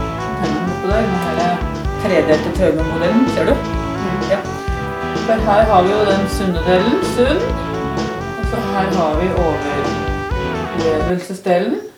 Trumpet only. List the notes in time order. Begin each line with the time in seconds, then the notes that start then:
Already playing: E4
0.19 F#4
0.66 G4
1.62 E4
1.84 G4
2.80 B4
3.04 A4
3.52 E4
3.96 F#4
4.44 G4
5.39 E4
5.62 G4
6.51 A4
6.57 B4
6.79 A4
7.26 E4
7.74 F#4
8.20 G4
9.15 E4
9.36 G4
10.30 B4
10.54 A4
10.65 F#4
10.99 F#4